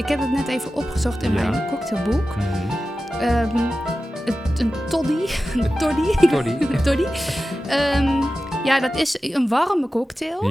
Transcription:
Already playing: nylon-string guitar A2
0.05 nylon-string guitar C4 A4, cavaquinho D4 A4, grand piano F#5, pandeiro, surdo
0.09 nylon-string guitar F#4, cavaquinho C5 F#5
0.19 grand piano A5, pandeiro, shaker
0.37 nylon-string guitar D3 C4 F#4 A4, cavaquinho D4 A4 C5 F#5, pandeiro, shaker, surdo
0.52 cavaquinho A4 C5 F#5, pandeiro, shaker
0.65 muted cavaquinho stroke, pandeiro, shaker
0.80 nylon-string guitar C4 F#4 A4, cavaquinho A4 C5 F#5, pandeiro, shaker, surdo
0.95 nylon-string guitar A2, pandeiro, shaker, surdo
1.10 cavaquinho A4 C5 F#5, pandeiro, shaker
1.23 nylon-string guitar C4 F#4 A4, cavaquinho D4 A4 C5 F#5, pandeiro, shaker, surdo
1.38 cavaquinho A4 C5 F#5, pandeiro, shaker, surdo
1.52 nylon-string guitar G3 D4 F4 A#4, cavaquinho F4 A#4 D5 G5, grand piano F5, pandeiro, shaker, surdo
1.68 cavaquinho A#4 D5 G5, pandeiro, shaker
1.81 grand piano E5, muted cavaquinho stroke, pandeiro, shaker
1.94 nylon-string guitar D4 F4 A#4, cavaquinho A#4 D5 G5, grand piano D5, pandeiro, shaker, surdo
2.12 nylon-string guitar D3, pandeiro, shaker, surdo
2.27 cavaquinho A#4 D5 G5, pandeiro, shaker
2.38 nylon-string guitar D4 F4 A#4, cavaquinho F4 A#4 D5 G5, grand piano F5, pandeiro, shaker, surdo
2.53 grand piano G5, pandeiro, shaker
2.69 nylon-string guitar G3 D4 F4 A#4, cavaquinho F4 A#4 D5 G5, grand piano A5, pandeiro, shaker, surdo
2.85 cavaquinho A#4 D5 G5, pandeiro, shaker
2.98 grand piano G5, muted cavaquinho stroke, pandeiro, shaker
3.11 nylon-string guitar D4 F4 A#4, cavaquinho A#4 D5 G5, grand piano F5, pandeiro, shaker, surdo
3.28 nylon-string guitar D3, pandeiro, shaker, surdo
3.43 cavaquinho A#4 D5 G5, pandeiro, shaker
3.55 nylon-string guitar D4 F4 A#4, cavaquinho F4 A#4 D5 G5, grand piano A5, pandeiro, shaker, surdo
3.70 cavaquinho A#4 D5 G5, grand piano A#5, pandeiro, shaker, surdo
3.85 nylon-string guitar C3 G3 A#3 E4, cavaquinho E4 A#4 C5 E5, grand piano E5, pandeiro, shaker, surdo
4.00 cavaquinho A#4 C5 E5, pandeiro, shaker
4.13 grand piano D5, muted cavaquinho stroke, pandeiro, shaker
4.28 nylon-string guitar G3 A#3 E4, cavaquinho A#4 C5 E5, pandeiro, shaker, surdo
4.45 nylon-string guitar G2, pandeiro, shaker, surdo
4.59 cavaquinho A#4 C5 E5, pandeiro, shaker
4.72 nylon-string guitar G3 A#3 E4, cavaquinho E4 A#4 C5 E5, grand piano C5, pandeiro, surdo
4.88 pandeiro, shaker
5.02 nylon-string guitar C3 G3 A#3 E4, cavaquinho E4 A#4 C5 E5, pandeiro, shaker, surdo
5.17 cavaquinho A#4 C5 E5, pandeiro, shaker
5.31 muted cavaquinho stroke, pandeiro
5.45 nylon-string guitar G3 A#3 E4, cavaquinho A#4 C5 E5, pandeiro, shaker, surdo
5.59 nylon-string guitar G2, grand piano E5, pandeiro, shaker, surdo
5.71 grand piano A5
5.76 cavaquinho A#4 C5 E5, grand piano G5, pandeiro, shaker
5.89 nylon-string guitar G3 A#3 E4, cavaquinho E4 A#4 C5 E5, grand piano A#5, pandeiro, shaker, surdo
6.03 cavaquinho A#4 C5 E5, pandeiro, shaker, surdo
6.18 nylon-string guitar C3 G3 A#3 E4, cavaquinho E4 A#4 C5 E5, grand piano G5, pandeiro, shaker, surdo
6.32 cavaquinho A#4 C5 E5, grand piano F5, pandeiro, shaker
6.46 nylon-string guitar G3 A#3 E4, grand piano E5, muted cavaquinho stroke, pandeiro
6.60 nylon-string guitar G3 A#3 E4, cavaquinho A#4 C5 E5, pandeiro, shaker, surdo
6.74 nylon-string guitar G2, grand piano D5
6.79 pandeiro, shaker, surdo
6.91 cavaquinho A#4 C5 E5, grand piano C5, pandeiro, shaker
7.04 nylon-string guitar G3 A#3 E4, cavaquinho E4 A#4 C5 E5, grand piano E5, pandeiro, surdo
7.21 pandeiro, shaker
7.34 nylon-string guitar C3, cavaquinho E4 A#4 C5 E5, pandeiro, shaker, surdo
7.50 nylon-string guitar G3 A#3 E4, cavaquinho A#4 C5 E5, pandeiro, shaker
7.64 nylon-string guitar G3 A#3 E4, muted cavaquinho stroke, pandeiro
7.77 cavaquinho A#4 C5 E5, pandeiro, shaker, surdo
7.92 nylon-string guitar G2 G3 A#3 E4, grand piano G5, pandeiro, shaker, surdo
8.07 cavaquinho C5 E5, grand piano A#5, pandeiro, shaker
8.11 cavaquinho A#4
8.22 cavaquinho E4 A#4 C5 E5, grand piano C6, pandeiro, shaker, surdo
8.35 cavaquinho A#4 C5 E5, pandeiro, shaker, surdo
8.52 nylon-string guitar D3 C4 F4 A4, cavaquinho F4 A4 C5 D5, grand piano A5, pandeiro, shaker, surdo
8.66 cavaquinho A4 C5 D5, grand piano G5, pandeiro, shaker
8.79 grand piano F5, muted cavaquinho stroke, pandeiro
8.93 nylon-string guitar C4 F4 A4, cavaquinho A4 C5 D5, pandeiro, shaker, surdo

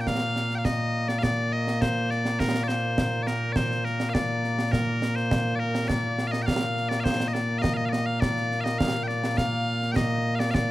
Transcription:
Already playing: bagpipes A#2 A#3
0.01 bagpipes G5
0.07 bagpipes F5, concert bass drum, snare
0.36 snare
0.51 snare
0.55 bagpipes F5 G5
0.65 bagpipes D#5, concert bass drum, snare
1.08 bagpipes D5, snare
1.19 bagpipes F5
1.23 bagpipes D5, concert bass drum, snare
1.52 bagpipes D#5
1.67 snare
1.81 bagpipes C5, concert bass drum, snare
2.10 bagpipes D5, snare
2.25 snare
2.39 bagpipes A#4, concert bass drum, snare
2.55 snare
2.63 bagpipes D5
2.68 bagpipes C5, snare
2.98 concert bass drum, snare
3.23 bagpipes D5
3.27 bagpipes A#4, snare
3.52 bagpipes C5 D5, concert bass drum, snare
3.71 snare
3.85 bagpipes A#4, snare
4.00 snare
4.09 bagpipes F5
4.14 bagpipes D5, concert bass drum, snare
4.44 snare
4.59 snare
4.72 bagpipes A#4, concert bass drum, snare
5.02 snare
5.16 bagpipes C5, snare
5.31 concert bass drum, snare
5.55 bagpipes D5
5.59 bagpipes A#4
5.75 snare
5.88 bagpipes D5, concert bass drum, snare
6.18 snare
6.27 bagpipes F5
6.32 bagpipes D#5, snare
6.42 bagpipes F5 G5
6.48 concert bass drum, snare
6.77 snare
6.89 bagpipes D5, snare
7.00 bagpipes C5 F5
7.06 concert bass drum, snare
7.20 snare
7.28 bagpipes D#5
7.33 bagpipes D5, snare
7.59 bagpipes D#5 F5
7.64 concert bass drum, snare
7.74 bagpipes D#5 F5
7.86 bagpipes D5 F5
7.92 bagpipes D#5, snare
8.06 bagpipes F5
8.20 bagpipes D5, concert bass drum, snare
8.37 snare
8.51 snare
8.61 bagpipes D#5 F5
8.66 snare
8.79 bagpipes F5, concert bass drum, snare
9.03 bagpipes G5
9.08 bagpipes D5, snare
9.24 snare
9.37 bagpipes F5, concert bass drum, snare
9.82 snare
9.92 bagpipes D#5 G5
9.96 concert bass drum, snare
10.35 bagpipes D5 F5
10.40 snare
10.51 bagpipes D5 F5, concert bass drum, snare

